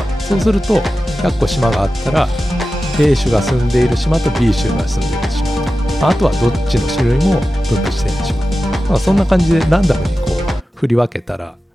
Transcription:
Already playing: F4 C5 G5
0.09 F1 C4, closed hi-hat, ride
0.20 F1, open hi-hat, ride, tambourine
0.31 F1 G#3, snare, closed hi-hat, mid tom, ride
0.41 G#3, kick, closed hi-hat, ride, tambourine
0.53 F1 F3, snare, closed hi-hat, ride
0.63 F1, open hi-hat, ride, tambourine
0.75 F1 F3, closed hi-hat, ride
0.85 F4, kick, snare, clap, closed hi-hat, ride, tambourine
0.97 F1 F3, closed hi-hat, ride
1.07 F1, open hi-hat, mid tom, ride, tambourine
1.19 F1 G#3, closed hi-hat, mid tom, ride
1.29 F3, kick, closed hi-hat, ride, tambourine
1.41 F1 F3, closed hi-hat, ride
1.51 F1, open hi-hat, mid tom, ride, tambourine
1.62 F1 F3, closed hi-hat, ride
1.73 G#3, kick, snare, clap, closed hi-hat, ride, tambourine
1.84 F1 C4, closed hi-hat, ride
1.95 F1, open hi-hat, ride
2.06 F1 G#3, closed hi-hat, mid tom, ride
2.17 G#3, kick, snare, clap, closed hi-hat, ride, tambourine, reverse cymbal
2.23 snare, tambourine
2.28 F1 F3, snare, closed hi-hat, ride, tambourine
2.33 snare, tambourine
2.39 F1, kick, open hi-hat, ride, tambourine
2.50 F1 F3, snare, closed hi-hat, ride
2.60 F4, snare, clap, closed hi-hat, ride, tambourine
2.72 F1 F3, closed hi-hat, ride
2.82 F1, open hi-hat, mid tom, ride, tambourine
2.93 F1 G#3, snare, closed hi-hat, mid tom, ride, tambourine
3.04 G3 D4, kick, closed hi-hat, ride, tambourine, crash
3.16 G1 G3, closed hi-hat, ride
3.26 G1, kick, snare, open hi-hat, mid tom, ride, tambourine
3.32 A#4
3.38 G1 G3, closed hi-hat, ride
3.48 A#3, kick, snare, clap, closed hi-hat, ride, tambourine
3.60 G1 D4, closed hi-hat, ride
3.70 G1, open hi-hat, ride, tambourine
3.81 G1 A#3, snare, closed hi-hat, mid tom, ride
3.92 A#3, kick, closed hi-hat, ride, tambourine
4.03 G1 G3, snare, closed hi-hat, ride
4.14 G1, open hi-hat, ride, tambourine
4.25 G1 G3, closed hi-hat, ride
4.36 G4, kick, snare, clap, closed hi-hat, ride, tambourine
4.47 G1 G3, closed hi-hat, ride
4.57 G1, open hi-hat, mid tom, ride, tambourine
4.69 G1 A#3, closed hi-hat, mid tom, ride
4.79 G3, kick, closed hi-hat, ride, tambourine
4.91 G1 G3, closed hi-hat, ride
5.01 G1, open hi-hat, mid tom, ride, tambourine
5.13 G1 G3, closed hi-hat, ride
5.23 A#3, kick, snare, clap, closed hi-hat, ride, tambourine
5.35 G1 D4, closed hi-hat, ride
5.45 G1, open hi-hat, ride
5.57 G1 A#3, closed hi-hat, mid tom, ride
5.67 A#3, kick, clap, closed hi-hat, ride, tambourine
5.79 G1 G3, closed hi-hat, ride
5.88 G1, kick, open hi-hat, ride, tambourine
6.00 G1 G3, snare, closed hi-hat, ride
6.11 G4, kick, snare, clap, closed hi-hat, ride, tambourine
6.22 G1 G3, closed hi-hat, ride
6.32 G1, open hi-hat, mid tom, ride, tambourine
6.44 G1 A#3, closed hi-hat, mid tom, ride
6.55 G3, kick, closed hi-hat, ride, tambourine
6.66 G1 G3, closed hi-hat, ride
6.77 G1, kick, snare, open hi-hat, mid tom, ride, tambourine
6.88 G1 G3, closed hi-hat, ride
6.98 A#3, kick, snare, clap, closed hi-hat, ride, tambourine
7.10 G1 D4, closed hi-hat, ride
7.20 G1, open hi-hat, ride, tambourine
7.32 G1 A#3, snare, closed hi-hat, mid tom, ride
7.42 A#3, kick, closed hi-hat, ride, tambourine
7.53 G1 G3, snare, closed hi-hat, ride
7.64 G1, open hi-hat, ride, tambourine
7.76 G1 G3, closed hi-hat, ride
7.86 G4, kick, snare, clap, closed hi-hat, ride, tambourine
7.98 G1 G3, closed hi-hat, ride
8.08 G1, open hi-hat, mid tom, ride, tambourine
8.19 G1 A#3, closed hi-hat, mid tom, ride
8.30 G3, kick, closed hi-hat, ride, tambourine
8.41 G1 G3, closed hi-hat, ride
8.52 G1, open hi-hat, mid tom, ride, tambourine
8.63 G1 G3, closed hi-hat, ride
8.74 A#3, kick, snare, clap, closed hi-hat, ride, tambourine
8.85 G1 D4, closed hi-hat, ride
8.96 G1, open hi-hat, ride
9.07 G1 A#3, closed hi-hat, mid tom, ride
9.17 A#3, kick, clap, closed hi-hat, ride, tambourine
9.29 G1 G3, closed hi-hat, ride
9.39 G1, kick, open hi-hat, ride, tambourine
9.51 G1 G3, snare, closed hi-hat, ride
9.61 G3, kick, snare, clap, closed hi-hat, ride, tambourine
9.73 G1 G3, closed hi-hat, ride
9.83 G1, open hi-hat, mid tom, ride, tambourine
9.95 G1 G3, closed hi-hat, mid tom, ride
10.05 F3 F4, kick, closed hi-hat, ride, tambourine
10.15 F1 F3 C5, closed hi-hat, ride
10.26 F1, kick, snare, open hi-hat, mid tom, ride, tambourine
10.38 F1 F3, closed hi-hat, ride
10.49 G#3 G#5, kick, snare, clap, closed hi-hat, ride, tambourine

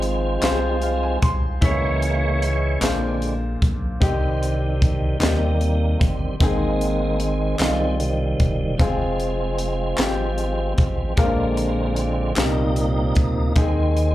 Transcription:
Already playing: G#1 G#2 F3 G#3 C4 F4 G#4 C5
0.02 closed hi-hat
0.42 C2 F4 G4 C5, snare, clap, closed hi-hat
0.50 G#4
0.82 F5, closed hi-hat
1.03 G#5
1.22 C2 C6, kick, closed hi-hat
1.61 C#2 C#3 E3 G#3 A#3 E4 G#4 C#5, kick, closed hi-hat
1.65 C#5
2.02 closed hi-hat
2.42 G#3, closed hi-hat
2.81 A#1 A#2 D3 G#3 A#3 C4 D4 F4 G#4 C5, snare, clap, closed hi-hat
3.22 closed hi-hat
3.62 B1, kick, closed hi-hat
4.00 C2 C3 D#3 G3 C4 D#4 G4, kick, closed hi-hat
4.43 closed hi-hat
4.82 kick, closed hi-hat
5.20 D#2 D#3 G3 A#3 C4 D#4 G4, snare, clap, closed hi-hat
5.61 closed hi-hat
5.99 G1 D#3 G3 C4, kick, closed hi-hat
6.39 G#1 G#2 D#3 G#3 A#3 C4 D#4 G#4, kick, closed hi-hat
6.81 closed hi-hat
7.20 G#3, closed hi-hat
7.59 C2 D#3 G3 G#3 C4 D#4 F4, snare, clap, closed hi-hat
8.00 C3 D#3 G3, closed hi-hat
8.40 E1, kick, closed hi-hat
8.77 F1 F3 G#3 C4 F4 G#4, kick, closed hi-hat
9.20 closed hi-hat
9.58 closed hi-hat
9.97 G#1 C4 F4 G4, snare, clap, closed hi-hat
10.38 closed hi-hat
10.77 A1 F3 G#3 C4, kick, closed hi-hat
11.16 A#1 A#2 D3 F3 G#3 A#3 C4 F4 A#4, kick, closed hi-hat
11.25 D4
11.57 closed hi-hat
11.96 G#3, closed hi-hat
12.36 C2 A#2 C3 G3 A#3 C4 D4 D#4 A#4, snare, clap, closed hi-hat
12.44 D#4
12.76 closed hi-hat
13.15 D2 A#3, kick, closed hi-hat
13.56 D#2 D#3 G#3 C4 D#4 G#4, kick, closed hi-hat
13.97 closed hi-hat

